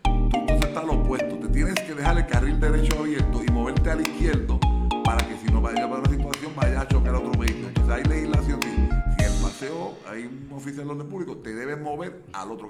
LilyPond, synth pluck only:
\new Staff \with { instrumentName = "Synth pluck" } { \time 4/4 \key ees \major \tempo 4 = 105 g''8 f''16 ees''16 d''4 d''4 ees''8 g''8~ | g''2.~ g''8 r8 | aes''8 aes''16 g''4~ g''16 f''4. d''8~ | d''4. r2 r8 |
ees''8 r2. r8 | }